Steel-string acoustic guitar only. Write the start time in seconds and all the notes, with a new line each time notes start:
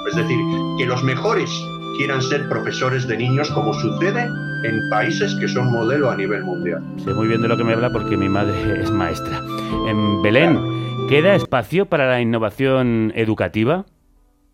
Already playing: F#3 D4 E4
0.13 E3
0.52 C4
2.19 G4
3.04 C4
3.49 D3
3.92 C4
5.22 D3
5.68 F#4
6.62 C4
7.07 C3
7.52 E4
7.97 A4
8.40 C4 E4 A4
9.70 C4 E4 A4
10.55 B2
10.98 G4
11.38 B4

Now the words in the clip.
Es decir, que los mejores quieran ser profesores de niños como sucede en países que son modelo a nivel mundial. Sé muy bien de lo que me habla porque mi madre es maestra. En Belén, ¿queda espacio para la innovación educativa?